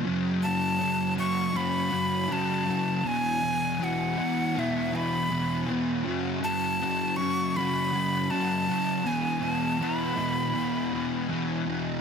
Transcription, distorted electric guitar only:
X:1
M:4/4
L:1/8
Q:1/4=80
K:F#dor
V:1 name="Distorted electric guitar" clef=bass
[F,,C,F,] [C,F,] [F,,C,F,] [C,F,] [F,,C,F,] [C,F,] [F,,C,F,] [C,F,] | [E,,B,,E,] [B,,E,] [E,,B,,E,] [B,,E,] [E,,B,,E,] [B,,E,] [E,,B,,E,] [B,,E,] | [F,,C,F,] [C,F,] [F,,C,F,] [C,F,] [F,,C,F,] [C,F,] [F,,C,F,] [C,F,] | [E,,B,,E,] [B,,E,] [E,,B,,E,] [B,,E,] [E,,B,,E,] [B,,E,] [E,,B,,E,] [B,,E,] |]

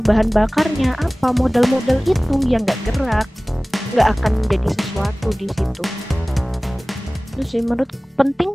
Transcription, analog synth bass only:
X:1
M:4/4
L:1/16
Q:"Swing 16ths" 1/4=114
K:Bdor
V:1 name="Analog synth bass" clef=bass
E,,,2 E,,, z2 F,,, z E,,, z E,,, E,,, z3 G,,, ^E,,, | E,,,2 E,,, z2 F,,, z E,,, z E,,, E,,, z3 G,,, =C,, | B,,,2 B,,, z2 D,, z B,,, z B,,, B,,, z3 E,, =C,, | B,,,2 B,,, z2 D,, z B,,, z B,,, B,,, z4 z |]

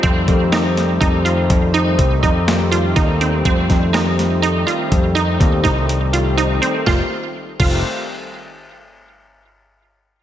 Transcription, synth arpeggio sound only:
X:1
M:7/4
L:1/8
Q:1/4=123
K:Fmix
V:1 name="Synth arpeggio sound"
C2 E2 E F2 E2 E2 F E C | C2 E2 E F2 E2 E2 F E C | F z2 F z8 z2 |]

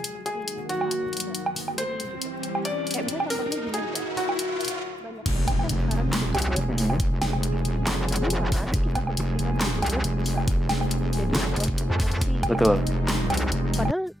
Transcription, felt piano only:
X:1
M:4/4
L:1/8
Q:"Swing 16ths" 1/4=138
K:Fphr
V:1 name="Felt piano"
A A z G4- G | c4 =d3 B | z A z G3 z2 | z8 |
z8 | z8 | z8 | z8 |]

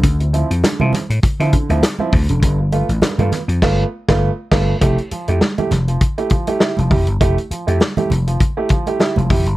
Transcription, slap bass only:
X:1
M:4/4
L:1/16
Q:"Swing 16ths" 1/4=100
K:Flyd
V:1 name="Slap bass" clef=bass
D,,3 F,, z C, z A,, z D, z D,, z2 D,, F,,, | G,,,3 A,,, z G,, z F,, G,,,2 z G,,,2 z G,,,2 | F,,, z2 F,, z2 F,,,2 z4 z F,,, F,,, G,,, | F,,, z2 F,, z2 F,,,2 z4 z F,,, F,,, G,,, |]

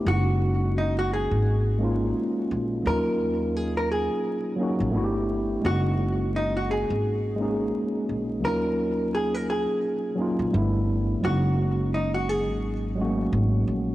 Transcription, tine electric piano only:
X:1
M:4/4
L:1/8
Q:"Swing 16ths" 1/4=86
K:Gblyd
V:1 name="Tine electric piano"
[A,B,DEG]3 z2 [A,B,DEF]2 z | [G,B,DEF]3 z2 [G,B,DEG] [=A,=B,=D=EG=G]2 | [A,B,DEG]3 z2 [A,B,DEA]2 z | [G,B,DEF]3 z2 [G,B,DEF] [=G,=A,=B,=D=E]2 |
[G,A,B,DE]3 z2 [G,A,=A,B,DG]2 z |]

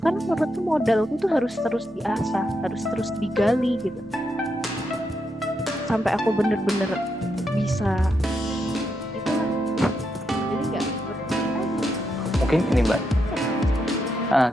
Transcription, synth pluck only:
X:1
M:4/4
L:1/16
Q:1/4=117
K:Am
V:1 name="Synth pluck"
a2 g2 z2 e3 z e z d3 z | a2 g2 z2 e3 z c z4 z | a2 g2 z2 e3 z e z d3 z | a2 g2 z2 f3 z d z4 z |
z16 | z16 | z16 |]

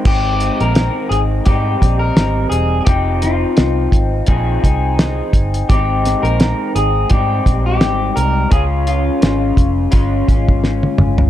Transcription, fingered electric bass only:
X:1
M:4/4
L:1/16
Q:"Swing 16ths" 1/4=85
K:Ab
V:1 name="Fingered electric bass" clef=bass
A,,,3 B,,,2 z A,,,2 A,,2 B,,,2 A,,,2 _F,,,2 | F,,,4 C,,2 A,,,2 B,,,2 C,,4 G,,,2 | A,,,3 B,,,2 z A,,,2 A,,2 B,,,2 A,,,2 C,,2 | D,,4 A,,,2 F,,,2 G,,,2 A,,,4 G,,,2 |]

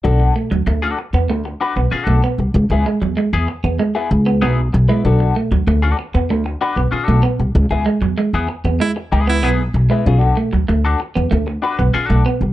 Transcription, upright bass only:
X:1
M:4/4
L:1/16
Q:1/4=96
K:Bdor
V:1 name="Upright bass" clef=bass
B,,,2 z D,, D,,2 z E,, D,,2 z B,,, z B,,, z =C,, | C,, C,, z E,, z E,, z E,, z2 C,,2 B,,,2 B,,, z | B,,,2 z D,, D,,2 z E,, D,,2 z B,,, z B,,, z =C,, | C,, C,, z E,, z E,, z E,, z2 C,,2 B,,,2 B,,, z |
B,,,2 z D,, D,,2 z E,, D,,2 z B,,, z B,,, z =C,, |]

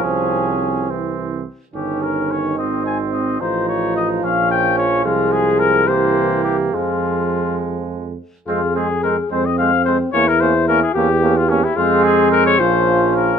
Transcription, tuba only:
X:1
M:6/8
L:1/8
Q:3/8=72
K:Fm
V:1 name="Tuba" clef=bass
C,,4- C,, z | G,,,3 A,,,3 | =A,,,3 B,,,3 | C,,6 |
F,,4- F,, z | F,,3 F,,3 | =E,,3 E,,3 | F,,3 B,,,3 |]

